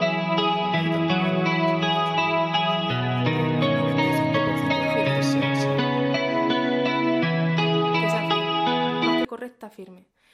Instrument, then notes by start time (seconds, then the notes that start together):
clean electric guitar
Already playing: E3 F#3 B3 G#4
0.02 E4
0.38 G#4
0.74 E3
1.10 F#3
1.46 E4
1.83 G#4
2.18 E4
2.54 G#4
2.90 B2
3.26 D#3
3.62 C#4
3.98 D#4
4.34 C#4
4.70 D#4
5.06 C#3
5.42 C#3
5.79 B3
6.14 E4
6.50 B3
6.86 E4
7.22 E3
7.58 G#4
7.94 E4
8.31 G#4
8.67 B3
9.02 E4